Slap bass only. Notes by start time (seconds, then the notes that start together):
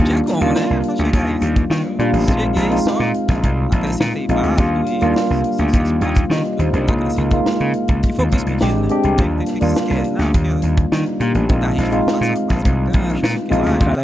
0.00 D#2
0.41 D#2
0.70 C2
0.99 D2
1.13 D#2
1.41 D#2
1.70 D#3
1.99 A#2
2.13 A1
2.28 A#1
2.56 A#1
2.85 muted slap bass stroke
3.00 A#2
3.29 A#1
3.44 C2
3.72 A#1
4.00 A#2
4.29 A#1
4.43 D2
4.58 D#2
5.02 D#2
5.30 C2
5.59 D2
5.74 D#2
6.01 D#2
6.30 D#3
6.59 D#2
6.73 C2
6.88 C#2
7.18 C#2
7.46 muted slap bass stroke
7.60 C#3
7.89 C#2
8.18 D#2
8.33 C#2
8.46 C2
8.62 A#1
8.76 G#1
9.04 C2
9.18 D#2
9.62 D#2
9.90 C2
10.19 D2
10.34 D#2
10.63 D#2
10.92 D#3
11.20 A#2
11.34 A1
11.49 A#1
11.78 A#1
12.06 muted slap bass stroke
12.21 A#2
12.50 A#1
12.65 C2
12.94 A#1
13.23 A#2
13.51 A#1
13.66 D2
13.80 D#2